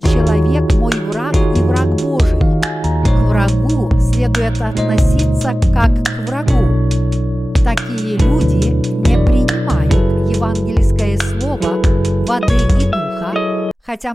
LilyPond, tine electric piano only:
\new Staff \with { instrumentName = "Tine electric piano" } { \time 4/4 \key ges \major \tempo 4 = 70 << { r2 r8 ees''16 f''16 aes''16 bes''8 r16 | r1 | r1 | r1 | } \\ { <ees ees' f' ges' aes' des''>4. <ees ees' f' ges' aes' des''>4 r4 <bes, aes ees' c'' des''>8~ | <bes, aes ees' c'' des''>4. <bes, aes ees' c'' ees''>2 <b, fis d' e' a' cis''>8~ | <b, fis d' e' a' cis''>4. <b, fis d' e' a' b'>4 <b, fis d' e' a' cis'' d''>4 <ges fes' aes' a' ces''>8~ | <ges fes' aes' a' ces''>4. <ges fes' aes' a' ces''>2 <ges fes' aes' a' des''>8 | } >> }